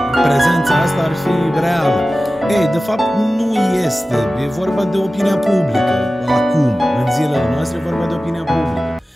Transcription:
Already playing: C#2 B3 C#4 F4 D5 F5 F#5 B5 C#6 D6
0.14 B3 C#4 F4 G#5 F6
0.39 B5 G#6
0.67 F#1 F#2 A5 F#6
1.25 A3 C#4 F#4
1.54 G#5
1.82 A3 C#4 F#4 C#5 F#5
1.99 F5
2.12 D5
2.41 A2 B4 C#5 E5
2.55 B4 C#5 E5
2.98 B3 C#4 A4 C#5 E5 A5
3.56 B3 C#4 A4 F#5
3.84 E5
4.11 D2 F#4 A4 D5
4.66 F#3 A3 D4
5.20 F#3 A3 D4 D5
5.46 E5
5.74 B2 C#5 D5 F#5
5.87 C#5 D5 F#5
6.28 B3 D4 D5 F#5 B5
6.80 B3 C#4 D4 G#5
7.07 F#5
7.34 E2 A4 C#5 E5
7.92 A3 C#4 E4
8.47 E2 B4 E5 G#5
8.77 E5

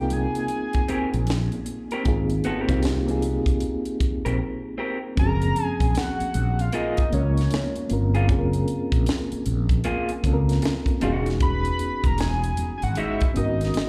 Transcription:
Already playing: C2 A#3 C4 D#4 A#4 G5
0.00 F4 G#4
0.10 G#5, closed hi-hat, high conga, low conga
0.35 closed hi-hat
0.48 closed hi-hat, muted conga
0.73 kick, closed hi-hat, muted conga
0.88 C4 G4 A#4, muted fretless electric bass stroke, closed hi-hat
1.14 A#1, closed hi-hat
1.27 snare, closed hi-hat, muted conga, high conga
1.52 closed hi-hat, muted conga, high conga
1.66 closed hi-hat, high conga
1.91 C4 G4 A#4, closed hi-hat
2.04 G#1 A#3 C4 D#4 F4, kick, closed hi-hat, muted conga, low conga
2.08 G#4
2.30 closed hi-hat, muted conga
2.44 B3 F#4 A4, closed hi-hat
2.60 C4 G4 A#4
2.68 C2 A#3 C4 D#4 F4, kick, closed hi-hat
2.72 G4
2.83 snare, closed hi-hat, high conga
3.07 A#3 C4 D#4 F4, closed hi-hat
3.11 G#4
3.22 closed hi-hat, high conga, low conga
3.46 kick, closed hi-hat
3.60 closed hi-hat, muted conga
3.85 closed hi-hat, muted conga
4.00 muted fretless electric bass stroke, kick, closed hi-hat
4.25 A#1 C4 G4 A#4, closed hi-hat
4.78 C4 G4 A#4
5.16 F#1 F3 A#3 C4 C#4 A#5, kick, closed hi-hat, low conga
5.20 F#4
5.27 G#4
5.42 closed hi-hat, muted conga
5.56 closed hi-hat
5.64 G#5
5.80 A#1 G#5, kick, closed hi-hat
5.94 F#5, snare, closed hi-hat, high conga
6.20 muted fretless electric bass stroke, closed hi-hat, muted conga
6.34 A#1, closed hi-hat, high conga, low conga
6.59 F5, closed hi-hat
6.72 A#3 F4 G#4 D#5, closed hi-hat
6.97 kick, closed hi-hat
7.10 C#2 G#3 A#3 C#4 F4 C#5, closed hi-hat
7.15 A#4
7.37 snare, closed hi-hat
7.51 snare, closed hi-hat, high conga
7.75 closed hi-hat, muted conga, high conga
7.89 G1 A#3 C4 C#4 F4, closed hi-hat, high conga
7.93 A#4
8.15 A#3 F4 G#4, closed hi-hat
8.28 F#1 A#3 C4 C#4 F4, kick, closed hi-hat, low conga
8.32 G#4
8.38 A#4
8.53 closed hi-hat, muted conga
8.68 closed hi-hat
8.92 A#1, kick, closed hi-hat
9.06 snare, closed hi-hat, high conga
9.32 muted fretless electric bass stroke, closed hi-hat, muted conga
9.46 A#1, closed hi-hat, high conga, low conga
9.69 kick, closed hi-hat
9.84 A#3 F4 G#4, closed hi-hat, muted conga
10.08 closed hi-hat, muted conga
10.23 C#2 A#3 C4 C#4 F4, kick, closed hi-hat
10.27 A4
10.33 A#4
10.49 snare, closed hi-hat
10.62 muted clean electric guitar stroke, snare, closed hi-hat, muted conga, high conga
10.86 kick, closed hi-hat, high conga
11.00 E1 G3 B3 C#4 D#4 F#4, closed hi-hat, high conga
11.05 G#4
11.13 G#3
11.26 snare, closed hi-hat
11.40 B5, kick, closed hi-hat, muted conga, low conga
11.65 closed hi-hat, muted conga
11.79 closed hi-hat
12.04 E1 A#5, kick, closed hi-hat
12.18 G#5, snare, closed hi-hat, muted conga, high conga
12.43 closed hi-hat, muted conga
12.57 muted fretless electric bass stroke, closed hi-hat, high conga, low conga
12.78 G#5
12.82 G#1 F#5, closed hi-hat
12.95 G#3 D#4 F#4 E5, closed hi-hat, muted conga
13.21 kick, closed hi-hat
13.34 G#1 B3 C#4 D#4 F#4 D#5, closed hi-hat
13.38 A#4
13.61 snare, closed hi-hat
13.74 snare, closed hi-hat, high conga

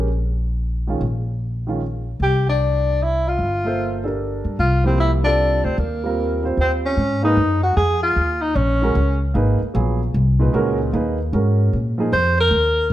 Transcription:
Already playing: A#1
0.87 D#3 G#3 C#4 F4
1.01 A#1
1.67 D#3 G#3 C#4 F4
2.20 C2 G4
2.49 D4
3.03 E4
3.28 F4
3.39 G1
3.64 A#3 A4 C5 E5
4.04 D4 G4 A4 A#4
4.44 G2
4.59 C2 F4
4.84 F3 A#3 C4 E4 G4
5.00 E4
5.24 G3 C4 D4 F4 A4
5.64 D2 C4
5.78 D#2 A#3
6.04 G3 C4 F4 A#4
6.43 G3 C4 F4 C5
6.57 D#2 C4
6.86 C#4
6.97 G#2
7.22 A#3 D#4 G#4 B4
7.37 F#2
7.63 F#4
7.76 F2 G#4
8.03 F4
8.16 D#2
8.42 D#4
8.55 A#1 C#4
8.82 G#3 C#4 F#4 A#4
8.95 C#2
9.34 G#1 A#3 D#4 G#4 B4
9.61 muted upright bass stroke
9.74 A#1 F#3 B3 F4 G#4
10.14 C2
10.39 A#2 D#4 G#4 B4
10.53 C#2 G#3 C#4 F#4 A#4
10.93 D#2 A#3 D#4 G#4 B4
11.32 G#2 G#3 C#4 F#4 A#4
11.73 A#2
11.98 F3 A#3 D#4 G#4
12.12 F2 C5
12.40 A#4
12.51 D#2

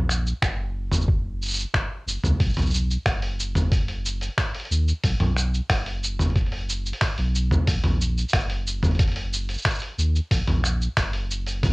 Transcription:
Already playing: A#1
0.09 finger snap, cabasa
0.27 cabasa
0.42 F#1, finger snap, kick, cabasa
0.92 mid tom, cabasa
1.01 cabasa
1.08 kick
1.42 cabasa
1.45 cabasa
1.48 cabasa
1.50 cabasa
1.53 cabasa
1.56 cabasa
1.59 cabasa
1.74 F#1, finger snap, kick, cabasa
2.07 F#1, cabasa
2.23 C#2, mid tom, cabasa
2.40 B1, kick, open hi-hat, cabasa
2.45 cabasa
2.49 cabasa
2.53 B1, mid tom, open hi-hat, cabasa
2.58 cabasa
2.62 cabasa
2.66 cabasa
2.70 cabasa
2.74 cabasa
2.91 cabasa
3.06 F#1, finger snap, kick, open hi-hat, cabasa
3.22 open hi-hat
3.40 cabasa
3.55 mid tom, open hi-hat, cabasa
3.72 kick, open hi-hat, cabasa
3.88 open hi-hat
4.06 cabasa
4.21 open hi-hat, cabasa
4.38 finger snap, kick, open hi-hat, cabasa
4.55 open hi-hat
4.60 open hi-hat
4.65 open hi-hat
4.71 D#2, cabasa
4.88 cabasa
5.04 B1, kick, open hi-hat, cabasa
5.20 B1, mid tom, open hi-hat
5.36 finger snap, cabasa
5.54 cabasa
5.69 F#1, finger snap, kick, open hi-hat, cabasa
5.86 open hi-hat
6.04 cabasa
6.19 mid tom, open hi-hat, cabasa
6.25 open hi-hat
6.30 open hi-hat
6.35 kick, open hi-hat, cabasa
6.41 open hi-hat
6.46 open hi-hat
6.52 open hi-hat
6.69 cabasa
6.86 cabasa
6.93 open hi-hat
7.01 finger snap, kick, open hi-hat, cabasa
7.18 B1, open hi-hat
7.35 cabasa
7.51 mid tom, cabasa
7.67 A#1, kick, open hi-hat, cabasa
7.84 A#1, mid tom, open hi-hat
8.01 cabasa
8.18 cabasa
8.29 cabasa
8.33 F#1, finger snap, kick, open hi-hat, cabasa
8.40 cabasa
8.50 open hi-hat
8.67 cabasa
8.83 mid tom, open hi-hat, cabasa
8.87 open hi-hat
8.91 open hi-hat
8.95 open hi-hat
8.99 kick, open hi-hat, cabasa
9.03 open hi-hat
9.08 open hi-hat
9.12 open hi-hat
9.16 open hi-hat
9.33 cabasa
9.49 open hi-hat, cabasa
9.54 cabasa
9.58 cabasa
9.62 finger snap, kick, open hi-hat, cabasa
9.66 cabasa
9.70 cabasa
9.75 cabasa
9.79 open hi-hat, cabasa
9.98 D#2, cabasa
10.16 cabasa
10.31 A#1, kick, open hi-hat, cabasa
10.47 A#1, mid tom, open hi-hat
10.64 finger snap, cabasa
10.81 cabasa
10.97 F#1, finger snap, kick, open hi-hat, cabasa
11.13 open hi-hat
11.31 cabasa
11.46 open hi-hat, cabasa
11.63 kick, mid tom, open hi-hat, cabasa

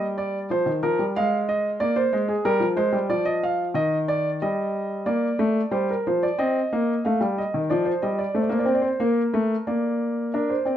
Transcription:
Already playing: G3
0.18 D5
0.50 F3 C5
0.66 D#3
0.83 F3 A#4
0.99 G3
1.16 G#3 F5
1.49 D#5
1.80 A#3 D5
1.96 C5
2.13 G#3
2.28 G#4
2.45 G3 A#4
2.60 F3
2.76 G#3 C5
2.92 G3
3.09 F3 D5
3.25 D#5
3.43 F5
3.74 D#3 D#5
4.08 D5
4.42 G3 D#5
5.06 A#3 D5
5.39 A3
5.71 G3 C5
5.91 A#4
6.07 F3 C5
6.23 D5
6.38 C4 D#5
6.73 A#3
7.05 A3 F5
7.21 G3
7.38 D#5
7.54 D#3
7.70 F3 D5
7.85 C5
8.02 G3 D#5
8.19 D5
8.34 A3 C5
8.42 D5
8.49 A#3 C5
8.59 D5
8.64 C4 C5
8.75 D5
8.82 C5
9.00 A#3 A#4
9.34 A3
9.67 A#3 D5
10.34 D4 A#4
10.50 C5
10.65 C4 D5

